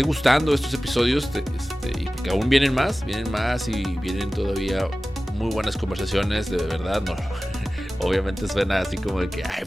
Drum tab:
HH |x-xxx-xxx-xxx-xx|x-xxx-xxx-xxx-xx|x-xxx-xxx-xxx-xx|x-xxx-xxx-xxx-xx|
T2 |-------o--o--o--|-------o-o-o----|-------o--o--o--|-------o-o-o----|
BD |o---o---o---o---|o---o---o---o---|o---o---o---o---|o---o---o---o---|

HH |x-xxx-xxx-xxx-xx|
T2 |-------o--o--o--|
BD |o---o---o---o---|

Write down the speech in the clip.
gustando estos episodios, este, y porque aún vienen más, vienen más y vienen todavía muy buenas conversaciones, de verdad, no, obviamente suena así como de que, ay,